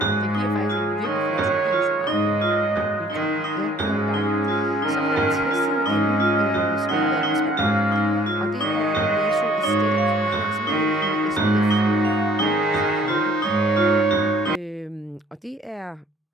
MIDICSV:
0, 0, Header, 1, 7, 480
1, 0, Start_track
1, 0, Tempo, 688073
1, 8, Time_signature, 11, 3, 24, 8
1, 10152, End_track
2, 0, Start_track
2, 0, Title_t, "Flugelhorn"
2, 0, Program_c, 0, 56
2, 8, Note_on_c, 0, 68, 92
2, 733, Note_on_c, 0, 73, 119
2, 744, Note_off_c, 0, 68, 0
2, 1448, Note_on_c, 0, 75, 110
2, 1459, Note_off_c, 0, 73, 0
2, 2409, Note_off_c, 0, 75, 0
2, 2651, Note_on_c, 0, 68, 89
2, 3379, Note_on_c, 0, 70, 98
2, 3389, Note_off_c, 0, 68, 0
2, 4097, Note_on_c, 0, 75, 112
2, 4107, Note_off_c, 0, 70, 0
2, 4813, Note_off_c, 0, 75, 0
2, 4816, Note_on_c, 0, 78, 106
2, 5289, Note_on_c, 0, 77, 106
2, 5299, Note_off_c, 0, 78, 0
2, 5769, Note_off_c, 0, 77, 0
2, 6001, Note_on_c, 0, 75, 125
2, 6727, Note_on_c, 0, 73, 108
2, 6737, Note_off_c, 0, 75, 0
2, 7447, Note_off_c, 0, 73, 0
2, 7928, Note_on_c, 0, 66, 106
2, 8652, Note_on_c, 0, 68, 121
2, 8663, Note_off_c, 0, 66, 0
2, 9123, Note_off_c, 0, 68, 0
2, 9127, Note_on_c, 0, 72, 98
2, 9371, Note_on_c, 0, 73, 123
2, 9382, Note_off_c, 0, 72, 0
2, 10084, Note_off_c, 0, 73, 0
2, 10088, Note_on_c, 0, 72, 105
2, 10152, Note_off_c, 0, 72, 0
2, 10152, End_track
3, 0, Start_track
3, 0, Title_t, "Vibraphone"
3, 0, Program_c, 1, 11
3, 6, Note_on_c, 1, 66, 95
3, 144, Note_off_c, 1, 66, 0
3, 242, Note_on_c, 1, 63, 72
3, 381, Note_off_c, 1, 63, 0
3, 486, Note_on_c, 1, 65, 71
3, 624, Note_off_c, 1, 65, 0
3, 724, Note_on_c, 1, 63, 80
3, 863, Note_off_c, 1, 63, 0
3, 963, Note_on_c, 1, 66, 78
3, 1102, Note_off_c, 1, 66, 0
3, 1203, Note_on_c, 1, 65, 66
3, 1342, Note_off_c, 1, 65, 0
3, 1443, Note_on_c, 1, 63, 90
3, 1582, Note_off_c, 1, 63, 0
3, 1684, Note_on_c, 1, 65, 74
3, 1823, Note_off_c, 1, 65, 0
3, 1923, Note_on_c, 1, 66, 74
3, 2062, Note_off_c, 1, 66, 0
3, 2161, Note_on_c, 1, 63, 73
3, 2301, Note_off_c, 1, 63, 0
3, 2401, Note_on_c, 1, 63, 77
3, 2541, Note_off_c, 1, 63, 0
3, 2642, Note_on_c, 1, 66, 91
3, 2782, Note_off_c, 1, 66, 0
3, 2886, Note_on_c, 1, 63, 78
3, 3024, Note_off_c, 1, 63, 0
3, 3125, Note_on_c, 1, 65, 80
3, 3264, Note_off_c, 1, 65, 0
3, 3364, Note_on_c, 1, 63, 88
3, 3503, Note_off_c, 1, 63, 0
3, 3601, Note_on_c, 1, 66, 74
3, 3741, Note_off_c, 1, 66, 0
3, 3844, Note_on_c, 1, 65, 69
3, 3983, Note_off_c, 1, 65, 0
3, 4086, Note_on_c, 1, 63, 79
3, 4224, Note_off_c, 1, 63, 0
3, 4325, Note_on_c, 1, 65, 86
3, 4463, Note_off_c, 1, 65, 0
3, 4563, Note_on_c, 1, 66, 79
3, 4702, Note_off_c, 1, 66, 0
3, 4805, Note_on_c, 1, 63, 85
3, 4943, Note_off_c, 1, 63, 0
3, 5045, Note_on_c, 1, 63, 89
3, 5183, Note_off_c, 1, 63, 0
3, 5282, Note_on_c, 1, 66, 93
3, 5421, Note_off_c, 1, 66, 0
3, 5523, Note_on_c, 1, 63, 77
3, 5662, Note_off_c, 1, 63, 0
3, 5765, Note_on_c, 1, 65, 81
3, 5903, Note_off_c, 1, 65, 0
3, 6004, Note_on_c, 1, 63, 91
3, 6143, Note_off_c, 1, 63, 0
3, 6241, Note_on_c, 1, 66, 77
3, 6380, Note_off_c, 1, 66, 0
3, 6483, Note_on_c, 1, 77, 68
3, 6622, Note_off_c, 1, 77, 0
3, 6722, Note_on_c, 1, 63, 92
3, 6861, Note_off_c, 1, 63, 0
3, 6962, Note_on_c, 1, 77, 83
3, 7101, Note_off_c, 1, 77, 0
3, 7203, Note_on_c, 1, 66, 80
3, 7341, Note_off_c, 1, 66, 0
3, 7444, Note_on_c, 1, 63, 90
3, 7582, Note_off_c, 1, 63, 0
3, 7688, Note_on_c, 1, 63, 85
3, 7825, Note_off_c, 1, 63, 0
3, 7929, Note_on_c, 1, 66, 102
3, 8066, Note_off_c, 1, 66, 0
3, 8167, Note_on_c, 1, 63, 86
3, 8304, Note_off_c, 1, 63, 0
3, 8405, Note_on_c, 1, 77, 88
3, 8543, Note_off_c, 1, 77, 0
3, 8644, Note_on_c, 1, 63, 94
3, 8782, Note_off_c, 1, 63, 0
3, 8885, Note_on_c, 1, 66, 75
3, 9023, Note_off_c, 1, 66, 0
3, 9125, Note_on_c, 1, 65, 78
3, 9262, Note_off_c, 1, 65, 0
3, 9363, Note_on_c, 1, 63, 90
3, 9501, Note_off_c, 1, 63, 0
3, 9603, Note_on_c, 1, 65, 93
3, 9741, Note_off_c, 1, 65, 0
3, 9843, Note_on_c, 1, 66, 87
3, 9981, Note_off_c, 1, 66, 0
3, 10084, Note_on_c, 1, 63, 93
3, 10152, Note_off_c, 1, 63, 0
3, 10152, End_track
4, 0, Start_track
4, 0, Title_t, "Clarinet"
4, 0, Program_c, 2, 71
4, 2647, Note_on_c, 2, 61, 98
4, 5792, Note_off_c, 2, 61, 0
4, 6009, Note_on_c, 2, 66, 117
4, 7926, Note_on_c, 2, 63, 113
4, 7936, Note_off_c, 2, 66, 0
4, 10152, Note_off_c, 2, 63, 0
4, 10152, End_track
5, 0, Start_track
5, 0, Title_t, "Woodwind section"
5, 0, Program_c, 3, 71
5, 0, Note_on_c, 3, 49, 68
5, 0, Note_on_c, 3, 54, 82
5, 0, Note_on_c, 3, 56, 71
5, 10152, Note_off_c, 3, 49, 0
5, 10152, Note_off_c, 3, 54, 0
5, 10152, Note_off_c, 3, 56, 0
5, 10152, End_track
6, 0, Start_track
6, 0, Title_t, "Cello"
6, 0, Program_c, 4, 42
6, 8, Note_on_c, 4, 44, 97
6, 571, Note_off_c, 4, 44, 0
6, 730, Note_on_c, 4, 51, 91
6, 1292, Note_off_c, 4, 51, 0
6, 1449, Note_on_c, 4, 44, 88
6, 2012, Note_off_c, 4, 44, 0
6, 2170, Note_on_c, 4, 51, 97
6, 2545, Note_off_c, 4, 51, 0
6, 2650, Note_on_c, 4, 44, 94
6, 3213, Note_off_c, 4, 44, 0
6, 3371, Note_on_c, 4, 51, 97
6, 3933, Note_off_c, 4, 51, 0
6, 4090, Note_on_c, 4, 44, 98
6, 4652, Note_off_c, 4, 44, 0
6, 4806, Note_on_c, 4, 51, 97
6, 5182, Note_off_c, 4, 51, 0
6, 5284, Note_on_c, 4, 44, 108
6, 5848, Note_off_c, 4, 44, 0
6, 6011, Note_on_c, 4, 51, 92
6, 6572, Note_off_c, 4, 51, 0
6, 6726, Note_on_c, 4, 44, 98
6, 7289, Note_off_c, 4, 44, 0
6, 7447, Note_on_c, 4, 51, 102
6, 7822, Note_off_c, 4, 51, 0
6, 7929, Note_on_c, 4, 44, 110
6, 8491, Note_off_c, 4, 44, 0
6, 8647, Note_on_c, 4, 51, 105
6, 9209, Note_off_c, 4, 51, 0
6, 9371, Note_on_c, 4, 44, 101
6, 9932, Note_off_c, 4, 44, 0
6, 10086, Note_on_c, 4, 51, 104
6, 10152, Note_off_c, 4, 51, 0
6, 10152, End_track
7, 0, Start_track
7, 0, Title_t, "Frame drum"
7, 9, Note_on_c, 9, 64, 78
7, 79, Note_off_c, 9, 64, 0
7, 967, Note_on_c, 9, 64, 79
7, 1037, Note_off_c, 9, 64, 0
7, 1209, Note_on_c, 9, 64, 22
7, 1278, Note_off_c, 9, 64, 0
7, 1451, Note_on_c, 9, 64, 21
7, 1521, Note_off_c, 9, 64, 0
7, 1930, Note_on_c, 9, 64, 72
7, 1999, Note_off_c, 9, 64, 0
7, 2647, Note_on_c, 9, 64, 79
7, 2717, Note_off_c, 9, 64, 0
7, 3608, Note_on_c, 9, 64, 75
7, 3677, Note_off_c, 9, 64, 0
7, 3849, Note_on_c, 9, 64, 23
7, 3919, Note_off_c, 9, 64, 0
7, 4570, Note_on_c, 9, 64, 64
7, 4640, Note_off_c, 9, 64, 0
7, 5294, Note_on_c, 9, 64, 75
7, 5363, Note_off_c, 9, 64, 0
7, 6253, Note_on_c, 9, 64, 76
7, 6322, Note_off_c, 9, 64, 0
7, 6493, Note_on_c, 9, 64, 22
7, 6562, Note_off_c, 9, 64, 0
7, 7210, Note_on_c, 9, 64, 68
7, 7279, Note_off_c, 9, 64, 0
7, 7930, Note_on_c, 9, 64, 73
7, 8000, Note_off_c, 9, 64, 0
7, 8889, Note_on_c, 9, 64, 68
7, 8958, Note_off_c, 9, 64, 0
7, 9132, Note_on_c, 9, 64, 21
7, 9202, Note_off_c, 9, 64, 0
7, 9853, Note_on_c, 9, 64, 65
7, 9922, Note_off_c, 9, 64, 0
7, 10152, End_track
0, 0, End_of_file